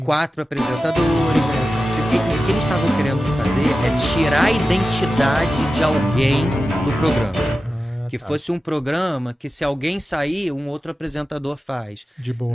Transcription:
0.58 overdriven electric guitar D4 D5, snare
0.77 overdriven electric guitar E4 E5
0.95 picked electric bass D1, distorted electric guitar D2, overdriven electric guitar D4 D5, kick, crash
1.16 overdriven electric guitar F#4 F#5, crash
1.34 snare, crash
1.54 picked electric bass A1, distorted electric guitar A2, overdriven electric guitar F#4 F#5, kick, crash
1.72 crash
1.92 crash
2.09 overdriven electric guitar E4 E5, snare, crash
2.30 picked electric bass D1, distorted electric guitar D2, overdriven electric guitar F#4 F#5, kick, crash
2.49 overdriven electric guitar D4 D5, kick, crash
2.68 overdriven electric guitar D4, crash
2.72 overdriven electric guitar D5
2.86 picked electric bass G1, distorted electric guitar G2, snare, crash
3.05 picked electric bass D1, distorted electric guitar D2, crash
3.25 picked electric bass D1, distorted electric guitar D2, kick, crash
3.45 picked electric bass F#1, distorted electric guitar F#2, kick, crash
3.62 picked electric bass D1, distorted electric guitar D2, overdriven electric guitar D4 D5, snare, crash
3.82 picked electric bass B1, distorted electric guitar B2, overdriven electric guitar E4 E5, kick, crash
4.01 picked electric bass D1, distorted electric guitar D2, overdriven electric guitar D4, kick, crash
4.06 overdriven electric guitar D5
4.21 overdriven electric guitar F#4 F#5, crash
4.41 snare, crash
4.59 picked electric bass A1, distorted electric guitar A2, overdriven electric guitar F#4 F#5, kick, crash
4.80 crash
4.98 crash
5.17 overdriven electric guitar E4 E5, snare, crash
5.34 picked electric bass D1, distorted electric guitar D2, overdriven electric guitar D4 D5, kick, crash
5.54 overdriven electric guitar F#4 F#5, snare
5.73 overdriven electric guitar D4 D5, snare
5.92 picked electric bass G1, distorted electric guitar G2, high tom
6.11 picked electric bass D1, distorted electric guitar D2, high tom
6.30 picked electric bass C2, distorted electric guitar C3, mid tom
6.51 mid tom
6.68 picked electric bass F#1, distorted electric guitar F#2, floor tom
6.87 picked electric bass D1, distorted electric guitar D2, floor tom
7.07 picked electric bass D1, distorted electric guitar D2 A2 D3, overdriven electric guitar D5, kick, snare
7.35 picked electric bass D1, distorted electric guitar D2 A2 D3, overdriven electric guitar D5, kick, crash

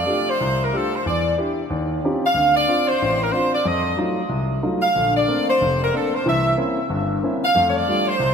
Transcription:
Already playing: saxophone section D5
0.06 grand piano A3 D4 F4 G4
0.30 saxophone section C5
0.41 grand piano C2
0.64 saxophone section A#4
0.73 grand piano A3 D4 F4 G4, saxophone section A4
0.95 saxophone section C5
1.06 grand piano E2, saxophone section D5
1.38 grand piano D4 E4 G4
1.70 grand piano D#2
2.04 grand piano C4 C#4 D#4 F4 G4
2.26 saxophone section F5
2.34 grand piano D2
2.56 saxophone section D5
2.68 grand piano C4 D4 F4
2.88 saxophone section C5
3.02 grand piano A1
3.23 saxophone section A#4
3.32 grand piano C4 D4 F4, saxophone section C5
3.54 saxophone section D5
3.65 grand piano F2, saxophone section D#5
3.97 grand piano F#3 A3 D#4 F4
4.29 grand piano C2
4.63 grand piano F#3 A3 D#4 F4
4.82 saxophone section F5
4.95 grand piano A#1 D3
5.17 saxophone section D5
5.27 grand piano A3 A#3 C4 D4
5.50 saxophone section C5
5.61 grand piano F1
5.84 saxophone section A#4
5.92 grand piano A3 A#3 C4 D4
5.97 saxophone section A4
6.15 saxophone section C5
6.26 grand piano C2 E3, saxophone section E5
6.57 grand piano A#3 C4 C#4 E4
6.90 grand piano G1 G2
7.23 grand piano A#3 C4 C#4 E4
7.45 saxophone section F5
7.55 grand piano F2 A3
7.69 saxophone section C#5
7.77 saxophone section D5
7.88 grand piano G3 A3 D4 F4
8.08 saxophone section C5
8.20 grand piano C2

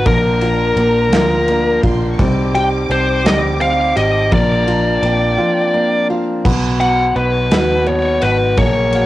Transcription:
Already playing: steel-string acoustic guitar B3
0.05 fingered electric bass A#1, steel-string acoustic guitar F3 D4, grand piano A#3, lead electric guitar A#4, violin section A#5, kick, ride
0.41 steel-string acoustic guitar F3, grand piano F4, ride
0.76 fingered electric bass A#1, steel-string acoustic guitar A#3, grand piano A#3, ride
1.12 fingered electric bass D2, steel-string acoustic guitar F3, grand piano F4, snare, ride
1.48 grand piano A#3, steel-string acoustic guitar D4, ride
1.82 fingered electric bass A#1, steel-string acoustic guitar A#3, grand piano F4, violin section C6, kick, ride
2.12 violin section C#6
2.19 fingered electric bass C2, steel-string acoustic guitar G3 D#4, grand piano C4, violin section D6, kick, ride
2.54 steel-string acoustic guitar G3, grand piano G4, lead electric guitar G5, ride
2.89 fingered electric bass C2, grand piano C4, lead electric guitar C5, ride
3.24 fingered electric bass D2, steel-string acoustic guitar G3, grand piano G4, lead electric guitar D#5, snare, ride
3.60 grand piano C4, steel-string acoustic guitar D#4, lead electric guitar F5, ride
3.96 fingered electric bass G#1, grand piano G4, lead electric guitar D#5, ride
4.31 fingered electric bass A#1, steel-string acoustic guitar F3 D4, grand piano A#3, lead electric guitar D5, violin section A#5, kick, ride
4.67 steel-string acoustic guitar F3, grand piano F4, ride
5.02 fingered electric bass A#1, grand piano A#3, steel-string acoustic guitar C4, violin section G5, ride
5.38 steel-string acoustic guitar F3, grand piano F4
5.74 grand piano A#3, steel-string acoustic guitar D4
6.09 steel-string acoustic guitar C4, grand piano F4, violin section F5
6.45 fingered electric bass B1, steel-string acoustic guitar F#3 F#4, grand piano B3, kick, crash
6.80 steel-string acoustic guitar B3, grand piano F#4, lead electric guitar F#5, ride
7.15 fingered electric bass B1, grand piano B3, steel-string acoustic guitar D#4, lead electric guitar B4, ride
7.51 fingered electric bass D#2, steel-string acoustic guitar B3, grand piano F#4, snare, ride
7.86 grand piano B3, steel-string acoustic guitar F#4, lead electric guitar C#5, ride
8.22 fingered electric bass G#1, steel-string acoustic guitar D#4, grand piano F#4, lead electric guitar B4, ride
8.57 fingered electric bass A#1, steel-string acoustic guitar F#3 G#4, grand piano A#3, lead electric guitar C#5, kick, ride
8.93 steel-string acoustic guitar A#3, grand piano F#4, ride

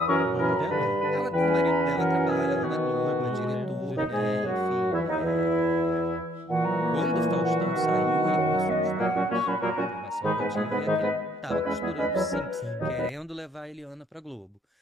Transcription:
0.08 bassoon F#2, french horn E3, clarinet C#4, oboe A#4, flute C#6
0.39 french horn E3, clarinet C#4, oboe A#4, flute B5
0.57 flute A#5
0.70 bassoon G2, french horn D3, clarinet D4, oboe B4, flute B5
1.01 french horn D3, clarinet D4, oboe B4
1.33 bassoon E2, french horn E3, clarinet C#4, oboe B4, flute G5
1.50 flute G#5
1.65 flute A#5
1.81 flute G#5
1.97 bassoon F#2, french horn E3, clarinet C#4, oboe A#4, flute F#5
2.29 oboe G#4, flute E5
2.47 flute C#5
2.62 bassoon B2, french horn D#3, clarinet B3, oboe F#4, flute B4
3.30 french horn G#3
3.63 french horn F#3
3.96 bassoon D#2, french horn D#3, oboe D#4, clarinet D#4, flute D#5
4.12 bassoon G#2, french horn G#3, oboe G#4, clarinet G#4, flute G#5
4.44 bassoon F#2, french horn F#3, oboe F#4, clarinet F#4, flute F#5
4.92 bassoon E2, french horn E3, clarinet E4, oboe E4, flute E5
5.08 bassoon D#2, french horn D#3, clarinet D#4, oboe D#4, flute D#5
5.23 bassoon E2, french horn E3, clarinet E4, oboe E4, flute E5
6.49 bassoon A#2, french horn E3, clarinet E3, oboe F#4, flute F#5
6.65 clarinet F#3, flute A#5
6.81 clarinet A#3
6.96 clarinet C#4, flute G#5
7.12 bassoon A#2, clarinet A#3
7.29 clarinet F#3
7.43 clarinet E3, flute F#5
7.60 clarinet F#3, flute E5
7.75 bassoon B2, clarinet D#3, french horn D#3, flute F#5
7.90 clarinet F#3
8.06 clarinet B3
8.23 clarinet F#3
8.37 bassoon F#2, clarinet D#3
8.54 clarinet F#3
8.69 clarinet B3, flute D#5
8.84 clarinet F#3, flute E5
8.99 bassoon A#2, french horn F#3, clarinet F#3, oboe A#3, flute F#5
9.15 bassoon A#2, french horn F#3, clarinet C#4, oboe F#4
9.30 bassoon A#2, french horn F#3, clarinet A#3, oboe C#4, flute C#6
9.47 bassoon A#2, french horn F#3, clarinet C#4, oboe F#4, flute B5
9.62 bassoon A#2, clarinet F#3, french horn F#3, oboe A#3, flute A#5
9.77 bassoon A#2, french horn F#3, clarinet C#4, oboe F#4, flute G#5
10.08 flute A#5
10.23 bassoon G#2, clarinet D#3, french horn G#3, oboe D#4, flute B5
10.39 bassoon G#2, french horn G#3, clarinet B3, oboe B4, flute G#5
10.55 bassoon G#2, clarinet G#3, french horn G#3, oboe G#4, flute E5
10.71 bassoon G#2, french horn G#3, clarinet B3, oboe B4
10.86 bassoon G#2, clarinet D#3, french horn G#3, oboe D#4, flute D#5
11.01 bassoon G#2, french horn G#3, clarinet B3, oboe B4
11.49 bassoon E2, clarinet G#3, french horn G#3, oboe E4, flute B4
11.65 bassoon E2, french horn G#3, clarinet C#4, oboe B4, flute E5
11.81 bassoon E2, french horn G#3, clarinet B3, oboe G#4
11.98 bassoon E2, french horn G#3, clarinet C#4, oboe B4, flute D#5
12.14 bassoon E2, french horn F#3, clarinet F#3, oboe E4, flute C#5
12.31 bassoon E2, french horn F#3, clarinet C#4, oboe A#4
12.47 flute B4
12.64 flute C#5
12.79 bassoon D#2, clarinet D#3, french horn F#3, oboe D#4, flute D#5
12.97 bassoon D#2, french horn F#3, clarinet B3, oboe B4

